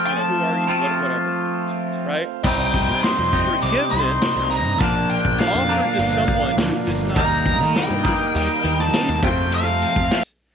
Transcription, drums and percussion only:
2.44 kick loud
2.44 crash loud
2.44 shaker loud
2.74 kick medium
2.74 open hi-hat medium
2.74 shaker medium
3.03 snare loud
3.03 open hi-hat medium
3.03 shaker loud
3.33 kick medium
3.33 open hi-hat medium
3.33 shaker medium
3.62 open hi-hat medium
3.62 shaker loud
3.92 open hi-hat medium
3.92 shaker medium
4.21 snare loud
4.21 open hi-hat loud
4.21 shaker loud
4.51 open hi-hat medium
4.51 shaker medium
4.80 kick loud
4.80 open hi-hat medium
4.80 shaker loud
5.10 open hi-hat medium
5.25 kick medium
5.39 snare loud
5.39 open hi-hat medium
5.39 shaker loud
5.69 open hi-hat medium
5.69 shaker medium
5.98 open hi-hat medium
5.98 shaker loud
6.28 kick medium
6.28 open hi-hat medium
6.28 shaker medium
6.58 snare loud
6.58 open hi-hat medium
6.58 shaker loud
6.87 open hi-hat medium
6.87 shaker medium
7.15 kick loud
7.15 open hi-hat medium
7.15 shaker loud
7.46 kick medium
7.46 open hi-hat medium
7.46 shaker medium
7.75 snare loud
7.75 open hi-hat loud
7.75 shaker loud
8.04 kick medium
8.04 open hi-hat medium
8.04 shaker medium
8.34 open hi-hat loud
8.34 shaker loud
8.64 open hi-hat medium
8.80 snare soft
8.93 snare loud
8.93 open hi-hat loud
8.93 shaker loud
9.22 kick loud
9.22 open hi-hat medium
9.22 shaker medium
9.51 open hi-hat loud
9.51 shaker loud
9.81 open hi-hat medium
9.81 shaker medium
9.96 kick medium
10.10 snare loud
10.10 open hi-hat medium
10.10 shaker loud

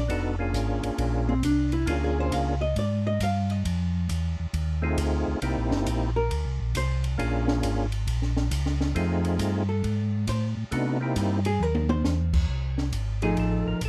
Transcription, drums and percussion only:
0.09 kick soft
0.09 ride medium
0.54 kick soft
0.54 hi-hat pedal medium
0.54 ride medium
0.83 ride medium
0.98 kick soft
0.98 ride medium
1.43 kick soft
1.43 hi-hat pedal medium
1.43 ride medium
1.72 ride soft
1.87 kick soft
1.87 ride medium
2.32 kick soft
2.32 hi-hat pedal soft
2.32 ride medium
2.76 kick soft
2.76 ride medium
3.20 kick soft
3.20 hi-hat pedal medium
3.20 ride medium
3.50 ride soft
3.65 kick soft
3.65 ride medium
4.09 kick soft
4.09 hi-hat pedal medium
4.09 ride medium
4.54 kick soft
4.54 ride medium
4.98 kick soft
4.98 hi-hat pedal medium
4.98 ride medium
5.42 kick soft
5.42 ride medium
5.71 snare medium
5.86 kick soft
5.86 hi-hat pedal medium
5.86 ride medium
6.30 kick soft
6.30 ride medium
6.75 kick soft
6.75 hi-hat pedal medium
6.75 ride medium
7.04 ride medium
7.19 kick soft
7.19 ride medium
7.48 snare medium
7.63 kick soft
7.63 hi-hat pedal medium
7.63 ride medium
7.92 ride soft
8.07 kick soft
8.07 ride medium
8.22 snare soft
8.37 snare soft
8.51 kick soft
8.51 hi-hat pedal medium
8.51 ride medium
8.66 snare soft
8.81 snare soft
8.95 kick soft
8.95 ride medium
9.25 ride medium
9.39 kick soft
9.39 hi-hat pedal medium
9.39 ride medium
9.83 kick soft
9.83 ride medium
10.27 kick soft
10.27 hi-hat pedal medium
10.27 ride medium
10.72 kick soft
10.72 ride medium
11.16 kick soft
11.16 hi-hat pedal medium
11.16 ride medium
11.45 ride medium
11.60 mid tom soft
11.75 high tom medium
11.89 high tom medium
12.04 snare medium
12.04 hi-hat pedal medium
12.33 kick medium
12.33 crash medium
12.49 kick soft
12.78 snare soft
12.93 kick soft
12.93 hi-hat pedal medium
12.93 ride medium
13.22 ride soft
13.37 kick soft
13.37 ride medium
13.81 kick soft
13.81 hi-hat pedal medium
13.81 ride medium

